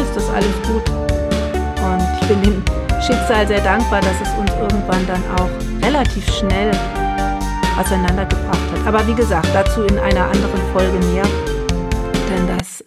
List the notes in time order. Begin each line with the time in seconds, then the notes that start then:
Already playing: G1 G3 A#3 D4 G4 A#4 D5 A5
0.19 G1 A4, closed hi-hat
0.41 A#1 A4 A#5, snare, closed hi-hat
0.64 C2 A#4 G6, closed hi-hat
0.86 D2 D3 A3 D4 F#4 A4 D5, kick, closed hi-hat
1.09 D2 F#3 A3 D4 F#4 A4, kick, closed hi-hat
1.20 A3 D4 F#4 A4
1.31 D2 A3, snare, closed hi-hat
1.54 D2 F#4 F#5, closed hi-hat
1.77 D2 D5 F#5, closed hi-hat
1.99 D2, closed hi-hat
2.22 F#2 A5, snare, closed hi-hat
2.44 A#1 F#6, kick, closed hi-hat
2.67 C2 C3 D#3 C4 D#4 G4 C5 D#5, kick, closed hi-hat
2.89 C2 G3 C4 D#4 G4 C5 F5, kick, closed hi-hat
3.01 C4 D#4 G4 C5
3.12 C2 C4, snare, closed hi-hat
3.34 C2 G4 G5, closed hi-hat
3.57 C2 D#5, closed hi-hat
3.79 C2 A5, closed hi-hat
4.02 D#2 C6, snare, closed hi-hat
4.25 G1 G5 G6, closed hi-hat
4.47 F1 F3 A3 C4 F4 A4 C5 F5, kick, closed hi-hat
4.70 F1 A3 C4 F4 A4 D#5, kick, closed hi-hat
4.81 C4 F4 A4 C5
4.92 F1 C4, snare, closed hi-hat
5.15 F1 A4, closed hi-hat
5.38 F1 F5, kick, closed hi-hat
5.60 F1, closed hi-hat
5.83 A1 C6, snare, closed hi-hat
6.05 F1 A6, kick, open hi-hat
6.28 G1 D3 G3 D4 G4 A#4 D5, kick, closed hi-hat
6.50 G1 A3 D4 G4 A#4 D5 F5, kick, closed hi-hat
6.62 D4 G4 A#4 F5
6.73 G1 A#3, snare, closed hi-hat
6.95 G1 G4 G5, closed hi-hat
7.18 G1 D5, closed hi-hat
7.41 G1 A#5, closed hi-hat
7.63 A#1 A#5, snare, closed hi-hat
7.86 C2 A5 G6, closed hi-hat
8.08 D2 D3 D4 F#4 A4 D5 F#5, kick, closed hi-hat
8.31 D2 F#3 D4 F#4 A4 D5, kick, closed hi-hat
8.42 D4 F#4 A4 D5
8.53 D2 A3, snare, closed hi-hat
8.76 D2 F#4, closed hi-hat
8.98 D2 D5, closed hi-hat
9.21 D2, closed hi-hat
9.44 F#2 D5 A5, snare, closed hi-hat
9.66 A#1 F#6, kick, closed hi-hat
9.89 C2 C3 D#3 C4 D#4 G4 C5, kick, closed hi-hat
10.11 C2 G3 C4 D#4 G4 A#4, kick, closed hi-hat
10.23 C4 D#4 G4 A5
10.34 C2 C4 A#4, snare, closed hi-hat
10.56 C2 G4, closed hi-hat
10.79 C2 A#4 D#5, closed hi-hat
11.01 C2 A4, closed hi-hat
11.24 D#2 A#4 C6, snare, closed hi-hat
11.47 G1 A4 G6, closed hi-hat
11.69 F1 F3 A3 C4 F4 A4 C5, kick, closed hi-hat
11.92 F1 A3 C4 F4 A4 C5, kick, closed hi-hat
12.03 C4 F4 A4 C5
12.14 F1 C4, snare, closed hi-hat
12.37 F1 A4, closed hi-hat